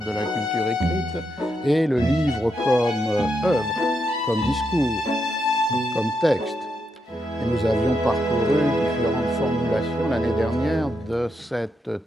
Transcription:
Already playing: cello section E2, violin section F#5
0.23 viola section F#3 D#4, violin section A4 B4
0.81 cello section E2
1.40 viola section F#3 D#4, violin section A4 B4
1.99 cello section E2, violin section E5
2.29 violin section F#5
2.58 viola section B3 E4, violin section G#4 B4 G#5
2.88 violin section F#5
3.19 cello section D2, violin section G#5
3.50 violin section A5
3.80 viola section B3 E4, violin section E4 B4
4.12 violin section B5
4.43 cello section C#2, violin section A5
5.07 viola section A3 C#4, violin section E4 C#5
5.72 cello section B2
6.39 viola section G#3 D#4, violin section F#4 C#5
7.10 cello section E2, viola section G#3 E4, violin section G#4 B4 E5

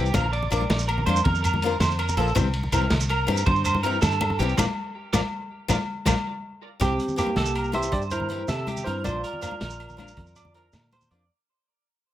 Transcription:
Already playing: fingered electric bass C2, clean electric guitar G4
0.06 shekere
0.14 fingered electric bass A#1, steel-string acoustic guitar F3 A#3 D4 A#4, clean electric guitar A#4, kick, ride, high conga, low conga, low agogo, shekere
0.33 clean electric guitar D5, ride
0.42 low conga
0.50 fingered electric bass A#1, steel-string acoustic guitar F3 A#3 D4 A#4, clean electric guitar D5, ride, low agogo, shekere
0.61 high conga
0.70 fingered electric bass A#1, snare, ride, low conga, shekere
0.79 shekere
0.88 clean electric guitar A#4, ride, low conga, low agogo
0.98 low conga
1.06 fingered electric bass F2, steel-string acoustic guitar A#3 D4 A#4, clean electric guitar C5, muted steel-string acoustic guitar stroke, ride, high conga, low agogo
1.16 low conga, shekere
1.24 fingered electric bass F2, clean electric guitar A#4, kick, ride, low conga
1.35 shekere
1.43 clean electric guitar A#4, ride, low agogo, shekere
1.54 high conga, low conga
1.62 steel-string acoustic guitar F3 A#3 D4 A#4, ride
1.80 fingered electric bass F2, clean electric guitar C5, snare, ride, low conga, low agogo, shekere
1.91 shekere
1.99 clean electric guitar A#4, ride, low agogo
2.09 low conga, shekere
2.17 fingered electric bass A#1, steel-string acoustic guitar F3 A#3 D4 A#4, clean electric guitar A4, ride, low conga, shekere
2.28 shekere
2.35 fingered electric bass C2, steel-string acoustic guitar E3 C4 G4, muted clean electric guitar stroke, muted steel-string acoustic guitar stroke, kick, ride, high conga, low conga, low agogo, shekere
2.53 ride
2.63 low conga
2.72 fingered electric bass C2, steel-string acoustic guitar E3 C4 E4 G4, clean electric guitar A#4, ride, low agogo, shekere
2.81 high conga
2.90 fingered electric bass C2, snare, ride, low conga, shekere
3.00 shekere
3.09 clean electric guitar A#4, ride, low conga, low agogo
3.27 fingered electric bass G2, steel-string acoustic guitar E3 C4 E4 G4, ride, high conga, low agogo
3.37 low conga, shekere
3.46 fingered electric bass G2, clean electric guitar C5, kick, ride, low conga
3.56 shekere
3.64 clean electric guitar C5, ride, low agogo, shekere
3.75 high conga, low conga
3.83 steel-string acoustic guitar E3 C4 E4 G4, clean electric guitar A#4, ride
4.02 fingered electric bass G2, clean electric guitar A4, snare, ride, low conga, low agogo, shekere
4.11 shekere
4.21 ride, high conga, low agogo
4.30 low conga
4.39 fingered electric bass C2, steel-string acoustic guitar E3 C4 E4, clean electric guitar G4, muted steel-string acoustic guitar stroke, ride, shekere
4.49 shekere
4.57 fingered electric bass A#1, steel-string acoustic guitar F3 A#3 D4, clean electric guitar F4 A#4 D5, kick, snare, high conga, low agogo, shekere
5.13 fingered electric bass A#1, steel-string acoustic guitar F3 A#3 D4, clean electric guitar F4 A#4 D5, kick, snare, high conga, low agogo, shekere
5.68 fingered electric bass A#1, steel-string acoustic guitar F3 A#3 D4, clean electric guitar F4 A#4 D5, kick, snare, high conga, low agogo, shekere
6.05 fingered electric bass A#1, steel-string acoustic guitar F3 A#3 D4, clean electric guitar F4 A#4 D5, kick, snare, high conga, low agogo, shekere
6.80 fingered electric bass C2, steel-string acoustic guitar C4 E4 G4, tine electric piano C4 G4, clean electric guitar G4, muted steel-string acoustic guitar stroke, kick, closed hi-hat, high conga, low conga, low agogo, shekere
6.99 closed hi-hat, shekere
7.08 low conga, shekere
7.16 steel-string acoustic guitar E3 C4 E4 G4, tine electric piano A#3 G4, clean electric guitar G4, closed hi-hat, low agogo, shekere
7.27 high conga
7.36 fingered electric bass C2, clean electric guitar A4, snare, closed hi-hat, low conga
7.46 low conga, shekere
7.55 clean electric guitar A#4, closed hi-hat, low agogo
7.64 shekere
7.72 steel-string acoustic guitar E3 C4 E4, tine electric piano G4 E5, clean electric guitar C5, closed hi-hat, high conga, low agogo
7.83 shekere
7.92 fingered electric bass G2, tine electric piano G4 D5, kick, closed hi-hat, low conga
8.02 shekere
8.11 tine electric piano E4 C5, clean electric guitar A#4, closed hi-hat, low agogo, shekere
8.20 high conga, low conga
8.29 steel-string acoustic guitar E3 C4 E4 G4, closed hi-hat
8.39 low conga
8.48 fingered electric bass C3, tine electric piano G4 E5, clean electric guitar A4, snare, closed hi-hat, low conga, low agogo, shekere
8.67 clean electric guitar G4, closed hi-hat, high conga, low agogo, shekere
8.76 low conga, shekere
8.84 fingered electric bass G2, steel-string acoustic guitar E3 C4, tine electric piano E4 C5, clean electric guitar A#4, muted steel-string acoustic guitar stroke, closed hi-hat
8.89 steel-string acoustic guitar G4
9.04 fingered electric bass A#1, steel-string acoustic guitar F3 A#3 D4, tine electric piano F4 D5, clean electric guitar C5, kick, closed hi-hat, high conga, low conga, low agogo, shekere
9.24 clean electric guitar A#4, closed hi-hat, shekere
9.33 low conga
9.41 steel-string acoustic guitar F3 A#3 D4, clean electric guitar A#4, closed hi-hat, low agogo, shekere
9.51 high conga
9.61 fingered electric bass A#1, clean electric guitar A#4, snare, closed hi-hat, low conga
9.70 shekere
9.80 closed hi-hat, low agogo
9.89 low conga, shekere
9.97 steel-string acoustic guitar F3 A#3 D4, clean electric guitar A#4, closed hi-hat, high conga, low agogo
10.08 shekere
10.17 fingered electric bass F2, kick, closed hi-hat, low conga
10.27 shekere
10.36 clean electric guitar D5, closed hi-hat, low agogo, shekere
10.45 high conga, low conga
10.54 steel-string acoustic guitar F3 D4, clean electric guitar A#4, closed hi-hat
10.64 low conga
10.73 fingered electric bass A#2, snare, closed hi-hat, low conga, low agogo, shekere
10.92 clean electric guitar C5, closed hi-hat, high conga, low agogo, shekere
11.01 low conga, shekere
11.11 fingered electric bass F2, steel-string acoustic guitar F3 A#3 D4, clean electric guitar D5, closed hi-hat

